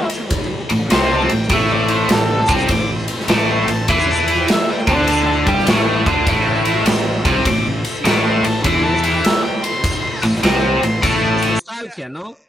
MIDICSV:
0, 0, Header, 1, 6, 480
1, 0, Start_track
1, 0, Key_signature, 0, "minor"
1, 0, Tempo, 595829
1, 1218, Time_signature, 4, 2, 24, 8
1, 9340, End_track
2, 0, Start_track
2, 0, Title_t, "Lead electric guitar"
2, 0, Program_c, 0, 29
2, 744, Note_on_c, 0, 84, 100
2, 896, Note_off_c, 0, 84, 0
2, 903, Note_on_c, 0, 81, 86
2, 1066, Note_off_c, 0, 81, 0
2, 1066, Note_on_c, 0, 79, 83
2, 1232, Note_off_c, 0, 79, 0
2, 1232, Note_on_c, 0, 76, 94
2, 1381, Note_off_c, 0, 76, 0
2, 1385, Note_on_c, 0, 74, 97
2, 1537, Note_off_c, 0, 74, 0
2, 1537, Note_on_c, 0, 72, 101
2, 1693, Note_off_c, 0, 72, 0
2, 1708, Note_on_c, 0, 69, 104
2, 2010, Note_off_c, 0, 69, 0
2, 2187, Note_on_c, 0, 86, 91
2, 2338, Note_off_c, 0, 86, 0
2, 2658, Note_on_c, 0, 86, 91
2, 2814, Note_off_c, 0, 86, 0
2, 2826, Note_on_c, 0, 84, 94
2, 2990, Note_off_c, 0, 84, 0
2, 2990, Note_on_c, 0, 81, 90
2, 3139, Note_off_c, 0, 81, 0
2, 3144, Note_on_c, 0, 84, 103
2, 3312, Note_off_c, 0, 84, 0
2, 3312, Note_on_c, 0, 81, 90
2, 3460, Note_off_c, 0, 81, 0
2, 3476, Note_on_c, 0, 79, 83
2, 3622, Note_off_c, 0, 79, 0
2, 3638, Note_on_c, 0, 76, 87
2, 3783, Note_off_c, 0, 76, 0
2, 3793, Note_on_c, 0, 79, 90
2, 3941, Note_off_c, 0, 79, 0
2, 3948, Note_on_c, 0, 81, 97
2, 4408, Note_off_c, 0, 81, 0
2, 6011, Note_on_c, 0, 86, 99
2, 6168, Note_off_c, 0, 86, 0
2, 6506, Note_on_c, 0, 86, 93
2, 6644, Note_off_c, 0, 86, 0
2, 6647, Note_on_c, 0, 84, 97
2, 6803, Note_off_c, 0, 84, 0
2, 6803, Note_on_c, 0, 81, 91
2, 6954, Note_off_c, 0, 81, 0
2, 6957, Note_on_c, 0, 84, 94
2, 7112, Note_off_c, 0, 84, 0
2, 7116, Note_on_c, 0, 81, 86
2, 7276, Note_on_c, 0, 79, 97
2, 7279, Note_off_c, 0, 81, 0
2, 7444, Note_off_c, 0, 79, 0
2, 7444, Note_on_c, 0, 76, 94
2, 7598, Note_off_c, 0, 76, 0
2, 7601, Note_on_c, 0, 79, 86
2, 7760, Note_on_c, 0, 84, 105
2, 7762, Note_off_c, 0, 79, 0
2, 8232, Note_off_c, 0, 84, 0
2, 8735, Note_on_c, 0, 84, 89
2, 8896, Note_off_c, 0, 84, 0
2, 8896, Note_on_c, 0, 81, 97
2, 9340, Note_off_c, 0, 81, 0
2, 9340, End_track
3, 0, Start_track
3, 0, Title_t, "Tonewheel organ"
3, 0, Program_c, 1, 16
3, 1204, Note_on_c, 1, 69, 72
3, 1206, Note_on_c, 1, 64, 69
3, 1207, Note_on_c, 1, 60, 66
3, 1207, Note_on_c, 1, 72, 67
3, 3112, Note_off_c, 1, 69, 0
3, 3113, Note_off_c, 1, 60, 0
3, 3113, Note_off_c, 1, 64, 0
3, 3114, Note_off_c, 1, 72, 0
3, 3126, Note_on_c, 1, 72, 64
3, 3129, Note_on_c, 1, 64, 67
3, 3131, Note_on_c, 1, 69, 67
3, 5032, Note_off_c, 1, 64, 0
3, 5033, Note_off_c, 1, 69, 0
3, 5034, Note_off_c, 1, 72, 0
3, 5053, Note_on_c, 1, 72, 68
3, 5058, Note_on_c, 1, 76, 67
3, 5065, Note_on_c, 1, 69, 66
3, 6955, Note_off_c, 1, 76, 0
3, 6956, Note_off_c, 1, 72, 0
3, 6958, Note_off_c, 1, 69, 0
3, 6971, Note_on_c, 1, 72, 68
3, 6973, Note_on_c, 1, 69, 69
3, 6977, Note_on_c, 1, 64, 69
3, 8873, Note_off_c, 1, 69, 0
3, 8875, Note_off_c, 1, 64, 0
3, 8875, Note_off_c, 1, 72, 0
3, 8884, Note_on_c, 1, 69, 71
3, 8885, Note_on_c, 1, 72, 73
3, 8890, Note_on_c, 1, 76, 70
3, 9340, Note_off_c, 1, 69, 0
3, 9340, Note_off_c, 1, 72, 0
3, 9340, Note_off_c, 1, 76, 0
3, 9340, End_track
4, 0, Start_track
4, 0, Title_t, "Overdriven electric guitar"
4, 0, Program_c, 2, 29
4, 568, Note_on_c, 2, 45, 76
4, 702, Note_off_c, 2, 45, 0
4, 733, Note_on_c, 2, 48, 77
4, 738, Note_on_c, 2, 60, 92
4, 1042, Note_off_c, 2, 48, 0
4, 1044, Note_off_c, 2, 60, 0
4, 1046, Note_on_c, 2, 45, 71
4, 1181, Note_off_c, 2, 45, 0
4, 1207, Note_on_c, 2, 45, 90
4, 1215, Note_on_c, 2, 57, 100
4, 1678, Note_off_c, 2, 45, 0
4, 1688, Note_on_c, 2, 45, 69
4, 1692, Note_off_c, 2, 57, 0
4, 1946, Note_off_c, 2, 45, 0
4, 2001, Note_on_c, 2, 48, 83
4, 2008, Note_on_c, 2, 60, 100
4, 2167, Note_off_c, 2, 48, 0
4, 2171, Note_off_c, 2, 60, 0
4, 2174, Note_on_c, 2, 45, 67
4, 2429, Note_off_c, 2, 45, 0
4, 2653, Note_on_c, 2, 45, 81
4, 2661, Note_on_c, 2, 57, 107
4, 2956, Note_off_c, 2, 45, 0
4, 2965, Note_on_c, 2, 45, 68
4, 2966, Note_off_c, 2, 57, 0
4, 3101, Note_off_c, 2, 45, 0
4, 3131, Note_on_c, 2, 52, 79
4, 3137, Note_on_c, 2, 64, 95
4, 3609, Note_off_c, 2, 52, 0
4, 3612, Note_off_c, 2, 64, 0
4, 3927, Note_on_c, 2, 50, 88
4, 3934, Note_on_c, 2, 62, 93
4, 4400, Note_off_c, 2, 50, 0
4, 4403, Note_off_c, 2, 62, 0
4, 4404, Note_on_c, 2, 55, 93
4, 4414, Note_on_c, 2, 67, 108
4, 4567, Note_off_c, 2, 55, 0
4, 4572, Note_off_c, 2, 67, 0
4, 4572, Note_on_c, 2, 45, 77
4, 4578, Note_on_c, 2, 57, 88
4, 4880, Note_off_c, 2, 45, 0
4, 4883, Note_off_c, 2, 57, 0
4, 4887, Note_on_c, 2, 50, 82
4, 4896, Note_on_c, 2, 62, 93
4, 5049, Note_off_c, 2, 50, 0
4, 5053, Note_off_c, 2, 62, 0
4, 5054, Note_on_c, 2, 45, 90
4, 5062, Note_on_c, 2, 57, 97
4, 5519, Note_off_c, 2, 45, 0
4, 5528, Note_on_c, 2, 45, 71
4, 5533, Note_off_c, 2, 57, 0
4, 5784, Note_off_c, 2, 45, 0
4, 5846, Note_on_c, 2, 48, 91
4, 5854, Note_on_c, 2, 60, 92
4, 6007, Note_off_c, 2, 48, 0
4, 6011, Note_off_c, 2, 60, 0
4, 6015, Note_on_c, 2, 45, 72
4, 6267, Note_off_c, 2, 45, 0
4, 6484, Note_on_c, 2, 45, 88
4, 6492, Note_on_c, 2, 57, 99
4, 6794, Note_off_c, 2, 45, 0
4, 6798, Note_off_c, 2, 57, 0
4, 6813, Note_on_c, 2, 45, 75
4, 6942, Note_off_c, 2, 45, 0
4, 6964, Note_on_c, 2, 52, 92
4, 6970, Note_on_c, 2, 64, 102
4, 7443, Note_off_c, 2, 52, 0
4, 7446, Note_off_c, 2, 64, 0
4, 8246, Note_on_c, 2, 45, 80
4, 8378, Note_off_c, 2, 45, 0
4, 8406, Note_on_c, 2, 48, 82
4, 8418, Note_on_c, 2, 60, 94
4, 8715, Note_off_c, 2, 48, 0
4, 8721, Note_off_c, 2, 60, 0
4, 8729, Note_on_c, 2, 45, 76
4, 8860, Note_off_c, 2, 45, 0
4, 8881, Note_on_c, 2, 45, 88
4, 8889, Note_on_c, 2, 57, 98
4, 9340, Note_off_c, 2, 45, 0
4, 9340, Note_off_c, 2, 57, 0
4, 9340, End_track
5, 0, Start_track
5, 0, Title_t, "Fingered electric bass"
5, 0, Program_c, 3, 33
5, 568, Note_on_c, 3, 33, 80
5, 723, Note_off_c, 3, 33, 0
5, 735, Note_on_c, 3, 36, 93
5, 1030, Note_off_c, 3, 36, 0
5, 1055, Note_on_c, 3, 33, 79
5, 1201, Note_off_c, 3, 33, 0
5, 1206, Note_on_c, 3, 33, 92
5, 1660, Note_off_c, 3, 33, 0
5, 1692, Note_on_c, 3, 33, 72
5, 1989, Note_off_c, 3, 33, 0
5, 2006, Note_on_c, 3, 36, 95
5, 2163, Note_off_c, 3, 36, 0
5, 2167, Note_on_c, 3, 33, 78
5, 2466, Note_off_c, 3, 33, 0
5, 2639, Note_on_c, 3, 33, 90
5, 2942, Note_off_c, 3, 33, 0
5, 2955, Note_on_c, 3, 33, 79
5, 3116, Note_off_c, 3, 33, 0
5, 3126, Note_on_c, 3, 40, 87
5, 3580, Note_off_c, 3, 40, 0
5, 3925, Note_on_c, 3, 38, 88
5, 4376, Note_off_c, 3, 38, 0
5, 4400, Note_on_c, 3, 43, 89
5, 4558, Note_off_c, 3, 43, 0
5, 4567, Note_on_c, 3, 33, 92
5, 4865, Note_off_c, 3, 33, 0
5, 4883, Note_on_c, 3, 38, 88
5, 5040, Note_off_c, 3, 38, 0
5, 5050, Note_on_c, 3, 33, 82
5, 5500, Note_off_c, 3, 33, 0
5, 5521, Note_on_c, 3, 33, 78
5, 5821, Note_off_c, 3, 33, 0
5, 5838, Note_on_c, 3, 36, 96
5, 5996, Note_off_c, 3, 36, 0
5, 6002, Note_on_c, 3, 33, 74
5, 6301, Note_off_c, 3, 33, 0
5, 6478, Note_on_c, 3, 33, 88
5, 6779, Note_off_c, 3, 33, 0
5, 6798, Note_on_c, 3, 33, 75
5, 6956, Note_off_c, 3, 33, 0
5, 6959, Note_on_c, 3, 40, 93
5, 7413, Note_off_c, 3, 40, 0
5, 8241, Note_on_c, 3, 33, 82
5, 8397, Note_off_c, 3, 33, 0
5, 8401, Note_on_c, 3, 36, 99
5, 8700, Note_off_c, 3, 36, 0
5, 8716, Note_on_c, 3, 33, 81
5, 8874, Note_off_c, 3, 33, 0
5, 8889, Note_on_c, 3, 33, 86
5, 9338, Note_off_c, 3, 33, 0
5, 9340, End_track
6, 0, Start_track
6, 0, Title_t, "Drums"
6, 78, Note_on_c, 9, 51, 68
6, 158, Note_off_c, 9, 51, 0
6, 246, Note_on_c, 9, 51, 88
6, 248, Note_on_c, 9, 36, 100
6, 326, Note_off_c, 9, 51, 0
6, 329, Note_off_c, 9, 36, 0
6, 560, Note_on_c, 9, 51, 67
6, 641, Note_off_c, 9, 51, 0
6, 726, Note_on_c, 9, 51, 90
6, 740, Note_on_c, 9, 38, 108
6, 807, Note_off_c, 9, 51, 0
6, 821, Note_off_c, 9, 38, 0
6, 1043, Note_on_c, 9, 51, 70
6, 1124, Note_off_c, 9, 51, 0
6, 1204, Note_on_c, 9, 51, 98
6, 1208, Note_on_c, 9, 36, 100
6, 1285, Note_off_c, 9, 51, 0
6, 1288, Note_off_c, 9, 36, 0
6, 1518, Note_on_c, 9, 51, 73
6, 1599, Note_off_c, 9, 51, 0
6, 1683, Note_on_c, 9, 51, 94
6, 1697, Note_on_c, 9, 38, 110
6, 1764, Note_off_c, 9, 51, 0
6, 1778, Note_off_c, 9, 38, 0
6, 2004, Note_on_c, 9, 51, 73
6, 2005, Note_on_c, 9, 36, 102
6, 2084, Note_off_c, 9, 51, 0
6, 2085, Note_off_c, 9, 36, 0
6, 2164, Note_on_c, 9, 51, 90
6, 2168, Note_on_c, 9, 36, 88
6, 2244, Note_off_c, 9, 51, 0
6, 2248, Note_off_c, 9, 36, 0
6, 2480, Note_on_c, 9, 51, 70
6, 2561, Note_off_c, 9, 51, 0
6, 2579, Note_on_c, 9, 38, 32
6, 2643, Note_on_c, 9, 51, 94
6, 2657, Note_off_c, 9, 38, 0
6, 2657, Note_on_c, 9, 38, 109
6, 2724, Note_off_c, 9, 51, 0
6, 2738, Note_off_c, 9, 38, 0
6, 2964, Note_on_c, 9, 51, 67
6, 3045, Note_off_c, 9, 51, 0
6, 3127, Note_on_c, 9, 51, 86
6, 3130, Note_on_c, 9, 36, 102
6, 3207, Note_off_c, 9, 51, 0
6, 3210, Note_off_c, 9, 36, 0
6, 3447, Note_on_c, 9, 51, 64
6, 3527, Note_off_c, 9, 51, 0
6, 3611, Note_on_c, 9, 51, 88
6, 3625, Note_on_c, 9, 38, 108
6, 3692, Note_off_c, 9, 51, 0
6, 3705, Note_off_c, 9, 38, 0
6, 3925, Note_on_c, 9, 36, 98
6, 3925, Note_on_c, 9, 51, 69
6, 4006, Note_off_c, 9, 36, 0
6, 4006, Note_off_c, 9, 51, 0
6, 4089, Note_on_c, 9, 51, 87
6, 4169, Note_off_c, 9, 51, 0
6, 4404, Note_on_c, 9, 51, 67
6, 4405, Note_on_c, 9, 36, 106
6, 4485, Note_off_c, 9, 51, 0
6, 4486, Note_off_c, 9, 36, 0
6, 4501, Note_on_c, 9, 38, 32
6, 4565, Note_on_c, 9, 51, 88
6, 4579, Note_off_c, 9, 38, 0
6, 4579, Note_on_c, 9, 38, 109
6, 4646, Note_off_c, 9, 51, 0
6, 4660, Note_off_c, 9, 38, 0
6, 4885, Note_on_c, 9, 36, 99
6, 4887, Note_on_c, 9, 51, 61
6, 4965, Note_off_c, 9, 36, 0
6, 4968, Note_off_c, 9, 51, 0
6, 5048, Note_on_c, 9, 36, 100
6, 5050, Note_on_c, 9, 51, 85
6, 5129, Note_off_c, 9, 36, 0
6, 5130, Note_off_c, 9, 51, 0
6, 5360, Note_on_c, 9, 51, 72
6, 5441, Note_off_c, 9, 51, 0
6, 5524, Note_on_c, 9, 51, 97
6, 5538, Note_on_c, 9, 38, 105
6, 5605, Note_off_c, 9, 51, 0
6, 5619, Note_off_c, 9, 38, 0
6, 5841, Note_on_c, 9, 36, 105
6, 5842, Note_on_c, 9, 51, 75
6, 5921, Note_off_c, 9, 36, 0
6, 5923, Note_off_c, 9, 51, 0
6, 6005, Note_on_c, 9, 36, 91
6, 6007, Note_on_c, 9, 51, 94
6, 6086, Note_off_c, 9, 36, 0
6, 6087, Note_off_c, 9, 51, 0
6, 6321, Note_on_c, 9, 51, 67
6, 6402, Note_off_c, 9, 51, 0
6, 6487, Note_on_c, 9, 51, 97
6, 6501, Note_on_c, 9, 38, 109
6, 6567, Note_off_c, 9, 51, 0
6, 6581, Note_off_c, 9, 38, 0
6, 6803, Note_on_c, 9, 51, 73
6, 6883, Note_off_c, 9, 51, 0
6, 6963, Note_on_c, 9, 51, 92
6, 6964, Note_on_c, 9, 36, 99
6, 7044, Note_off_c, 9, 51, 0
6, 7045, Note_off_c, 9, 36, 0
6, 7280, Note_on_c, 9, 51, 70
6, 7360, Note_off_c, 9, 51, 0
6, 7448, Note_on_c, 9, 51, 94
6, 7462, Note_on_c, 9, 38, 112
6, 7528, Note_off_c, 9, 51, 0
6, 7542, Note_off_c, 9, 38, 0
6, 7764, Note_on_c, 9, 51, 71
6, 7845, Note_off_c, 9, 51, 0
6, 7926, Note_on_c, 9, 36, 101
6, 7927, Note_on_c, 9, 51, 87
6, 8006, Note_off_c, 9, 36, 0
6, 8008, Note_off_c, 9, 51, 0
6, 8241, Note_on_c, 9, 51, 65
6, 8322, Note_off_c, 9, 51, 0
6, 8343, Note_on_c, 9, 38, 32
6, 8405, Note_on_c, 9, 51, 91
6, 8419, Note_off_c, 9, 38, 0
6, 8419, Note_on_c, 9, 38, 103
6, 8486, Note_off_c, 9, 51, 0
6, 8500, Note_off_c, 9, 38, 0
6, 8726, Note_on_c, 9, 51, 64
6, 8807, Note_off_c, 9, 51, 0
6, 8887, Note_on_c, 9, 36, 103
6, 8888, Note_on_c, 9, 51, 87
6, 8968, Note_off_c, 9, 36, 0
6, 8969, Note_off_c, 9, 51, 0
6, 9203, Note_on_c, 9, 51, 73
6, 9284, Note_off_c, 9, 51, 0
6, 9340, End_track
0, 0, End_of_file